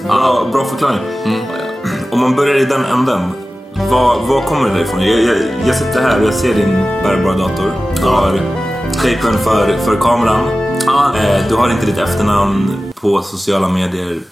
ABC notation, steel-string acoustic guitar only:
X:1
M:12/8
L:1/8
Q:3/8=130
K:Flyd
V:1 name="Steel-string acoustic guitar"
[F,A,CFA] [CFA] [A,CFA] [F,A,CFA] [A,CFA] [CFA] [F,A,CFA] [CFA] [A,CFA] [F,A,CFA] [A,CFA] [CFA] | [G,DGB] [DGB] [G,DGB] [G,DGB] [G,DGB] [DGB] [G,DGB] [DGB] [G,DGB] [G,DGB] [G,DGB] [DGB] | [G,DGB]2 [G,DGB] [G,DGB]2 [DGB] [G,DGB]2 [G,DGB] [G,DGB]2 [DGB] | [F,A,CFA]2 [A,CFA] [F,A,CFA]2 [CFA] [F,A,CFA]2 [A,CFA] [F,A,CFA]2 [CFA] |
[E,G,CEc]2 [G,CEc] [E,G,CEc]2 [CE] [E,G,CEc]2 [G,CEc] [E,G,CEc]2 [CEc] | [F,A,CFA]2 [A,CFA] [F,A,CFA]2 [CFA] [F,A,CFA]2 [A,CFA] [F,A,CFA]2 [CFA] | [F,A,CFA]2 [A,CFA] [F,A,CFA]2 [CFA] [F,A,CFA]2 [A,CFA] [F,A,CFA]2 [CFA] |]